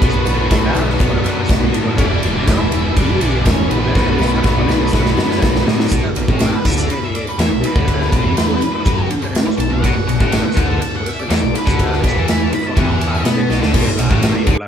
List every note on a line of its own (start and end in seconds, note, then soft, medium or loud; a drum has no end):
0.00 0.22 B1 medium
0.00 1.96 B2 medium
0.00 1.97 F#3 medium
0.00 0.70 B3 medium
0.00 1.94 B3 medium
0.00 1.98 B3 medium
0.00 1.97 D4 loud
0.00 1.94 F#4 medium
0.00 1.98 F#4 loud
0.00 0.70 B4 medium
0.00 1.94 D5 medium
0.00 kick loud
0.00 ride loud
0.00 tambourine soft
0.26 0.46 B1 loud
0.26 ride medium
0.26 tambourine medium
0.51 0.71 B1 loud
0.51 0.64 A4 medium
0.51 kick loud
0.51 snare loud
0.51 ride loud
0.51 tambourine loud
0.65 0.76 B4 medium
0.75 0.95 B1 medium
0.75 1.24 B4 loud
0.75 ride medium
0.75 tambourine medium
0.90 snare soft
0.99 1.20 B1 loud
0.99 1.96 B2 medium
0.99 1.97 F#3 medium
0.99 3.97 B3 medium
0.99 kick loud
0.99 ride loud
0.99 tambourine medium
1.24 1.45 F#2 medium
1.24 ride medium
1.24 tambourine medium
1.49 1.69 B1 medium
1.49 kick loud
1.49 snare loud
1.49 ride medium
1.49 tambourine loud
1.73 2.00 A2 medium
1.73 ride medium
1.73 tambourine soft
1.96 2.18 E1 loud
1.96 3.92 E2 loud
1.96 3.92 B2 loud
1.96 3.93 E3 loud
1.96 3.93 G3 loud
1.96 3.93 B3 medium
1.96 2.44 D4 loud
1.96 3.93 E4 loud
1.96 3.92 G4 medium
1.96 3.94 G4 loud
1.96 2.48 D5 loud
1.96 3.93 E5 medium
1.96 kick loud
1.96 ride loud
1.96 tambourine soft
2.23 2.43 E1 loud
2.23 ride medium
2.23 tambourine medium
2.46 2.68 E1 medium
2.46 2.92 E4 medium
2.46 2.98 E5 loud
2.46 kick loud
2.46 snare loud
2.46 ride loud
2.46 tambourine medium
2.72 2.92 E1 loud
2.72 ride medium
2.72 tambourine medium
2.95 3.17 E1 medium
2.95 3.93 E2 medium
2.95 3.94 B2 medium
2.95 3.95 E3 medium
2.95 3.42 D4 medium
2.95 3.45 D5 medium
2.95 kick loud
2.95 ride loud
2.95 tambourine medium
3.21 3.42 B1 medium
3.21 ride medium
3.21 tambourine medium
3.45 3.66 E1 loud
3.45 3.69 C#4 medium
3.45 3.69 C#5 medium
3.45 kick loud
3.45 snare loud
3.45 ride loud
3.45 tambourine loud
3.70 3.91 A#1 medium
3.70 5.63 B3 medium
3.70 5.62 B4 medium
3.70 ride medium
3.70 tambourine soft
3.93 4.15 B1 medium
3.93 5.89 B2 medium
3.93 5.89 F#3 medium
3.93 5.90 B3 loud
3.93 5.89 B3 medium
3.93 5.90 D4 loud
3.93 5.89 F#4 medium
3.93 5.90 F#4 loud
3.93 5.89 D5 medium
3.93 kick loud
3.93 snare medium
4.19 4.39 B1 loud
4.19 snare medium
4.19 tambourine medium
4.43 4.64 B1 loud
4.43 4.57 E5 medium
4.43 kick loud
4.43 snare medium
4.43 tambourine medium
4.59 4.70 D5 medium
4.68 4.88 B1 loud
4.68 4.81 B4 medium
4.68 snare medium
4.68 tambourine medium
4.85 4.94 A4 medium
4.93 5.13 B1 medium
4.93 5.89 B2 medium
4.93 5.90 F#3 medium
4.93 5.91 B3 medium
4.93 kick loud
4.93 snare medium
4.93 tambourine medium
4.97 5.07 F#4 medium
5.06 5.20 E4 medium
5.06 snare medium
5.17 5.38 F#2 medium
5.17 snare loud
5.17 tambourine medium
5.22 5.79 F#4 medium
5.31 snare medium
5.42 5.63 B1 medium
5.42 kick loud
5.42 snare loud
5.42 tambourine medium
5.56 snare loud
5.67 5.87 A2 medium
5.67 snare loud
5.67 tambourine soft
5.80 snare loud
5.91 6.03 B1 medium
5.91 6.03 B2 loud
5.91 9.79 B3 medium
5.91 9.79 F#4 medium
5.91 9.79 D5 medium
5.91 kick loud
5.91 ride loud
6.03 muted picked electric bass stroke soft
6.03 muted distorted electric guitar stroke medium
6.03 tambourine soft
6.15 6.27 B1 medium
6.15 6.29 B2 medium
6.15 ride medium
6.15 tambourine medium
6.28 6.51 A1 loud
6.28 6.52 A2 loud
6.28 kick loud
6.39 6.55 D5 medium
6.39 snare loud
6.39 ride loud
6.39 tambourine loud
6.53 6.66 B4 medium
6.53 muted picked electric bass stroke soft
6.53 muted distorted electric guitar stroke medium
6.65 6.88 D2 loud
6.65 6.89 D3 loud
6.65 6.78 E5 loud
6.65 kick loud
6.65 ride medium
6.65 tambourine medium
6.78 6.89 D5 medium
6.90 7.02 B4 medium
6.90 ride loud
6.90 tambourine soft
7.02 7.15 E5 medium
7.02 tambourine soft
7.15 7.29 D5 medium
7.15 ride medium
7.27 7.39 B4 medium
7.27 tambourine medium
7.38 7.50 E2 medium
7.38 7.50 E3 medium
7.38 7.63 E5 medium
7.38 snare loud
7.38 ride loud
7.38 tambourine loud
7.51 7.62 B1 medium
7.51 7.63 B2 medium
7.51 tambourine soft
7.63 9.07 B4 loud
7.63 muted picked electric bass stroke soft
7.63 muted distorted electric guitar stroke medium
7.63 ride medium
7.63 tambourine medium
7.76 8.09 D2 medium
7.76 8.12 D3 loud
7.76 kick loud
7.88 kick loud
7.88 ride loud
8.00 snare soft
8.00 tambourine soft
8.12 8.23 B1 loud
8.12 8.24 B2 loud
8.12 kick loud
8.12 ride medium
8.12 tambourine medium
8.24 8.58 E2 medium
8.24 8.61 E3 loud
8.37 snare loud
8.37 ride loud
8.37 tambourine medium
8.61 muted distorted electric guitar stroke medium
8.61 muted picked electric bass stroke soft
8.61 ride medium
8.61 tambourine medium
8.86 9.08 F#2 loud
8.86 9.09 F#3 loud
8.86 kick loud
8.86 ride loud
8.86 tambourine soft
8.98 tambourine soft
9.10 muted distorted electric guitar stroke soft
9.10 muted picked electric bass stroke soft
9.10 ride medium
9.22 muted distorted electric guitar stroke medium
9.22 muted picked electric bass stroke soft
9.22 tambourine medium
9.35 snare loud
9.35 ride loud
9.35 tambourine loud
9.46 muted distorted electric guitar stroke medium
9.46 muted picked electric bass stroke soft
9.46 tambourine soft
9.58 9.70 B1 medium
9.58 9.69 B2 medium
9.58 9.71 A5 loud
9.58 ride medium
9.58 tambourine medium
9.70 9.82 B1 medium
9.70 9.81 B2 medium
9.70 10.67 F#5 loud
9.82 9.95 B1 loud
9.82 9.93 B2 loud
9.82 13.39 B3 medium
9.82 13.70 F#4 medium
9.82 13.65 D5 medium
9.82 kick loud
9.82 ride loud
9.94 muted distorted electric guitar stroke medium
9.94 muted picked electric bass stroke soft
9.94 tambourine soft
10.07 10.19 B1 medium
10.07 10.20 B2 medium
10.07 ride medium
10.07 tambourine medium
10.20 10.43 A1 loud
10.20 10.44 A2 medium
10.20 kick loud
10.32 snare loud
10.32 ride loud
10.32 tambourine medium
10.44 muted distorted electric guitar stroke medium
10.44 muted picked electric bass stroke soft
10.56 10.79 D2 loud
10.56 10.80 D3 loud
10.56 kick loud
10.56 ride medium
10.56 tambourine medium
10.71 10.93 A5 medium
10.82 ride loud
10.95 11.09 F#5 medium
10.95 tambourine soft
11.06 11.19 E5 loud
11.06 ride medium
11.19 11.54 D5 medium
11.19 tambourine medium
11.30 11.42 E2 loud
11.30 11.42 E3 loud
11.30 snare loud
11.30 ride loud
11.30 tambourine medium
11.42 11.54 B1 medium
11.42 11.54 B2 medium
11.55 11.79 B4 medium
11.55 muted distorted electric guitar stroke medium
11.55 muted picked electric bass stroke soft
11.55 ride medium
11.55 tambourine medium
11.66 12.01 D2 medium
11.66 12.02 D3 loud
11.66 kick loud
11.79 kick loud
11.79 ride loud
11.79 tambourine soft
11.92 snare soft
11.92 tambourine soft
12.02 12.15 B1 loud
12.02 12.13 B2 loud
12.02 kick loud
12.02 ride medium
12.02 tambourine medium
12.07 12.18 B5 loud
12.14 12.50 E2 medium
12.14 12.50 E3 medium
12.18 12.29 A5 medium
12.28 12.43 B5 medium
12.28 snare loud
12.28 ride loud
12.28 tambourine medium
12.41 12.53 A5 loud
12.41 tambourine soft
12.52 12.67 B5 loud
12.52 muted distorted electric guitar stroke medium
12.52 muted picked electric bass stroke soft
12.52 ride medium
12.65 12.77 A5 loud
12.65 tambourine soft
12.76 13.22 E2 loud
12.76 13.24 E3 medium
12.76 13.25 F#5 loud
12.76 kick loud
12.76 ride loud
12.90 tambourine soft
13.01 ride medium
13.01 tambourine soft
13.15 tambourine medium
13.24 13.48 B2 loud
13.24 13.48 B3 loud
13.24 snare loud
13.24 ride loud
13.24 tambourine medium
13.38 13.63 B3 medium
13.38 tambourine soft
13.44 13.65 C4 medium
13.44 13.66 D4 medium
13.49 13.61 B1 medium
13.49 13.61 B2 loud
13.49 13.67 E4 medium
13.49 13.69 F4 medium
13.49 snare medium
13.49 tambourine medium
13.54 13.70 G4 medium
13.54 13.72 A4 medium
13.61 13.74 D2 medium
13.61 13.73 D3 loud
13.61 13.73 B4 medium
13.61 13.75 C5 medium
13.61 snare medium
13.66 13.74 D5 medium
13.66 13.77 E5 medium
13.71 13.86 B1 loud
13.71 13.86 B2 loud
13.71 14.58 F#4 medium
13.71 13.78 F5 medium
13.71 kick loud
13.71 crash loud
13.75 14.58 B3 medium
13.75 14.58 D5 medium
13.87 muted picked electric bass stroke soft
13.87 muted distorted electric guitar stroke medium
13.98 14.10 B1 medium
13.98 14.11 B2 medium
13.98 ride medium
13.98 tambourine medium
14.11 14.34 A1 medium
14.11 14.34 A2 loud
14.11 kick loud
14.23 snare loud
14.23 ride loud
14.23 tambourine loud
14.35 muted picked electric bass stroke soft
14.35 muted distorted electric guitar stroke medium
14.47 14.58 D2 loud
14.47 14.58 D3 loud
14.47 kick loud
14.47 ride medium
14.47 tambourine medium